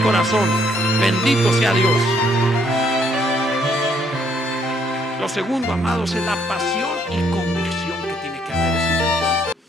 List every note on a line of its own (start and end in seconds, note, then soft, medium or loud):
0.00 0.23 A2 medium
0.00 0.75 C5 medium
0.00 0.27 C6 medium
0.05 0.13 F4 medium
0.28 0.70 A2 medium
0.28 0.36 F4 medium
0.28 0.77 E6 loud
0.52 0.60 F4 medium
0.75 1.18 A2 medium
0.75 0.84 F4 medium
0.75 1.21 C5 medium
0.75 1.10 F6 medium
0.99 1.07 F4 medium
1.11 1.24 E6 medium
1.22 1.65 A#2 medium
1.22 1.31 F4 medium
1.22 1.71 A#4 medium
1.22 1.70 D6 loud
1.46 1.54 F4 medium
1.70 2.12 A#2 medium
1.70 1.78 F4 medium
1.70 2.65 G4 medium
1.70 2.05 C6 loud
1.95 2.03 F4 medium
2.06 2.41 A#5 loud
2.17 2.60 A#2 medium
2.17 2.25 F4 medium
2.41 2.49 F4 medium
2.54 2.65 F5 medium
2.65 3.65 C3 medium
2.65 3.10 E4 medium
2.65 3.15 E5 medium
2.65 3.03 G5 loud
3.02 3.14 A5 medium
3.14 3.62 E4 medium
3.14 4.14 D5 medium
3.14 3.50 G5 loud
3.51 3.62 C5 medium
3.62 4.15 D3 medium
3.62 4.15 F4 medium
3.62 4.02 E5 medium
4.01 4.12 D5 medium
4.13 5.42 C3 medium
4.13 4.63 E4 medium
4.13 5.38 C5 medium
4.13 4.64 A5 medium
4.63 5.41 E4 medium
4.63 5.38 G5 medium
5.62 6.03 F2 medium
5.62 5.71 F5 medium
5.87 5.95 G5 medium
6.11 6.19 F4 medium
6.11 7.09 C5 medium
6.11 6.58 A5 medium
6.59 6.67 F4 medium
6.59 6.95 G5 medium
6.96 7.07 F5 medium
7.07 7.47 F2 medium
7.07 7.55 A#4 medium
7.07 8.25 D5 medium
7.55 7.63 G4 medium
7.55 8.05 A4 medium
8.03 8.11 G4 medium
8.03 8.50 G4 medium
8.51 8.91 E2 medium
8.51 9.01 E5 medium
8.51 8.74 G5 loud
8.75 9.01 A5 loud
8.99 9.07 A#4 medium
8.99 9.46 D5 medium
8.99 9.22 A#5 loud
9.23 9.46 G5 loud
9.46 9.53 A#4 medium
9.46 9.53 C5 medium
9.46 9.53 A5 loud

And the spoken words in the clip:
corazón. Bendito sea Dios. Lo segundo, amados, es la pasión y convicción que tiene que haber. Eso es el fuego.